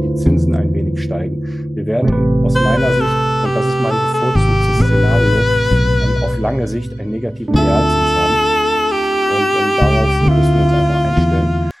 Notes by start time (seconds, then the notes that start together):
Already playing: D2 D3 A3 E4 F4 B4 C5
0.26 E2
2.02 C3 A3
2.07 A1 C4 G4
2.12 B4
2.55 C5
2.77 B4
3.01 A4
3.45 G4
3.91 A4
4.14 A4
4.35 G#1 G4
4.75 A2 A3
4.80 A1 C4 G4 B4
4.85 B4
5.71 B1
7.48 A3 D4
7.53 D2 C4 F4 A4
7.58 E5
8.91 G4
9.81 C#2
10.21 D3 A3
10.25 D2 C4 E4 F4
10.31 F4 E5
11.17 E2